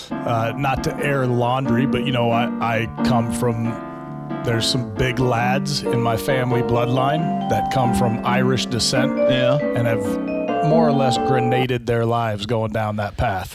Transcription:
0.10 D2 D3 F3 C4 E4
0.54 D2
0.77 F3 C4 E4
0.98 A1 A2 F3 C4 E4
1.64 A1 F3 A#3 D4
1.86 G1 G2
2.30 G1 F3 A#3 D4
2.75 D2 D3
2.97 F3 A#3 D4
3.41 A1
3.63 D2 D3 F3 C4 E4
4.07 D2
4.30 F3 C4 E4
4.51 A1 A2 F3 C4 E4
4.96 F3 C4 E4
5.18 D2 D4 F4 A#4
5.39 G1 G3
5.83 G1 D4 F4 A#4
6.28 D2 D3 D4 F4 A#4
6.50 D4 F4 A#4
6.74 E5
6.94 G1 F5
7.16 D2 D3 G3 C4 F4
7.41 G5
7.84 G3 C4 F4
8.05 A1 A2 E5
8.27 A1 G3 C4 F4
8.71 D2
8.93 C2 C3 D#3 A#3 D4 C5
9.17 D5
9.60 A3 C#4 D#4 B4
9.82 B1 B2
10.04 F#2 A3 C#4 D#4
10.28 D#5
10.47 B1 D4 A4 C5 F5
10.70 A#1 A#3
10.93 G5
11.15 D4 A4 C5
11.59 F2 F3

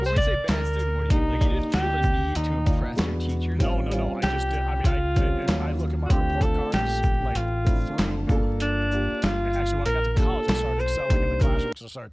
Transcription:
Already playing: C2
0.06 C5
0.16 D5, kick, closed hi-hat, shaker
0.37 muted fingered electric bass stroke
0.48 D2 A#4, snare, closed hi-hat
0.79 shaker
1.09 C2 A#3 D4 D#4 G4, kick, closed hi-hat
1.40 A#3 D#4 D5, kick, closed hi-hat, shaker
1.44 G4
1.62 muted fingered electric bass stroke
1.72 D2 G4, snare, closed hi-hat
2.03 kick, shaker
2.35 D#2 D#4, closed hi-hat
2.65 A#3 D#4 F4 D5, kick, closed hi-hat, shaker
2.87 muted fingered electric bass stroke
2.96 E2 G#3 B3 D4 F#4, snare, closed hi-hat
3.29 shaker
3.59 A1 G3 C4 C#4 F4, kick, closed hi-hat
3.90 G3 C4 C#4 F4, closed hi-hat, shaker
4.12 muted fingered electric bass stroke
4.22 C2 G4, snare, closed hi-hat
4.53 shaker
4.84 C#2 F4, kick, closed hi-hat
5.15 G3 C4 C#4 G4, kick, closed hi-hat, shaker
5.37 muted fingered electric bass stroke
5.46 D#2 F#3 A#3 C#4 F4, snare, closed hi-hat
5.79 shaker
6.06 A3 F#4
6.10 D2 C4 D4 F4 G4, kick, closed hi-hat
6.40 A3 C4 D4 F4 A4, kick, closed hi-hat, shaker
6.62 muted fingered electric bass stroke
6.72 A#1 G4, snare, closed hi-hat
7.03 kick, shaker
7.35 A1 F4, closed hi-hat
7.65 A3 C4 D4 E4, kick, closed hi-hat, shaker
7.75 F4
7.87 muted fingered electric bass stroke
7.98 F#1, snare, closed hi-hat
8.27 G1 A#3 D4 F4 A4, kick, shaker
8.60 D4, closed hi-hat
8.90 A#3 D4 F4 G4, shaker
9.22 G1 F4, snare, closed hi-hat
9.53 shaker
9.86 A#1 A#4, closed hi-hat
10.12 A#3 D4 A#4
10.17 F4 G4 A4, kick, closed hi-hat, shaker
10.37 muted fingered electric bass stroke
10.48 B1, snare, closed hi-hat
10.79 C5, shaker
10.99 muted fingered electric bass stroke
11.08 C2 A#3 D4 D#4 G4, kick, closed hi-hat
11.40 A#3 D4 D#4 G4 A#4, kick, closed hi-hat, shaker

